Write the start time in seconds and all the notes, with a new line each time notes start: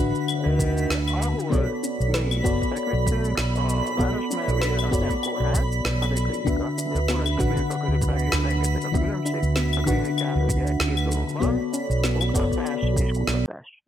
Already playing: A1 D3 D4 F#4 B4 E5 B5
0.00 F#5
0.15 shaker
0.28 claves, shaker
0.46 D2
0.59 kick, shaker
0.77 shaker
0.90 D2, snare, shaker
1.08 claves, shaker
1.22 shaker
1.40 shaker
1.50 B1 B3 F#4 A4 C#5, kick, shaker
1.54 D5
1.83 C#4, shaker
2.00 B1, shaker
2.14 B4, snare, shaker
2.31 claves, shaker
2.44 F#1 B3 F#4 A4 C#5 D5, kick, shaker
2.62 kick, shaker
2.76 shaker
2.93 B1
3.07 kick, shaker
3.24 shaker
3.38 B1, snare, shaker
3.55 shaker
3.69 shaker
3.86 shaker
3.98 B1 B3 F#4 A4 C#5, kick, shaker
4.02 D5
4.30 C#4, shaker
4.48 B1, shaker
4.61 B4, snare, shaker
4.79 claves, shaker
4.91 F#1 B3 F#4 A4 C#5 D5, kick, shaker
5.09 kick, shaker
5.23 claves, shaker
5.40 B1
5.54 kick, shaker
5.72 shaker
5.85 B1 B4, snare, shaker
6.02 claves, shaker
6.16 shaker
6.34 shaker
6.45 D2 D3 B3 D4 F#4 B4, kick, shaker
6.49 E5
6.78 D4, shaker
6.95 D2, shaker
7.08 B3, snare, shaker
7.26 claves, shaker
7.38 A1 D3 D4 F#4 B4 F#5, kick, shaker
7.57 kick, shaker
7.71 shaker
7.88 D2
8.01 kick, shaker
8.19 shaker
8.32 D2, snare, shaker
8.50 shaker
8.64 shaker
8.81 shaker
8.92 D2 D3 B3 D4 F#4 B4, kick, shaker
8.96 E5
9.25 D4, shaker
9.43 D2, shaker
9.56 B3, snare, shaker
9.73 claves, shaker
9.86 A1 D3 D4 F#4 B4 F#5, kick, shaker
10.05 shaker
10.18 claves, shaker
10.36 D2
10.49 kick, shaker
10.67 shaker
10.80 D2, snare, shaker
10.97 claves, shaker
11.11 shaker
11.29 shaker
11.40 B1 B3 F#4 A4 C#5, kick, shaker
11.44 D5
11.73 C#4, shaker
11.90 B1, shaker
12.04 B3, snare, shaker
12.21 claves, shaker
12.34 F#1 B3 F#4 A4 C#5 D5, kick, shaker
12.52 kick, shaker
12.66 shaker
12.83 B1
12.96 kick, shaker
13.14 shaker
13.27 B1, snare, shaker